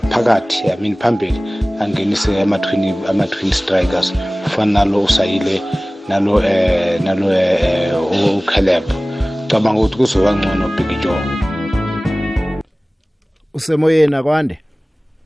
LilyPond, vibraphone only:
\new Staff \with { instrumentName = "Vibraphone" } { \time 4/4 \key a \major \tempo 4 = 95 e''8 r16 fis''8 r16 gis''16 r8. e''8. r8. | e''8 r16 cis''16 r8 b'8 cis''8 e''16 r4 r16 | e''8 r16 fis''8 r16 gis''16 r8. e''8. r8. | e''8 r16 cis''16 r8 b'8 cis''8 e''16 r4 r16 |
r1 | }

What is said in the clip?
Phakathi i mean phambili angenise ama-twin ama-twin strikers. Kufana nalo usayile nalo eh nalo eh uCaleb. Cabanga ukuthi kuzoba ngcono Big Joe. Usemoyeni akwande?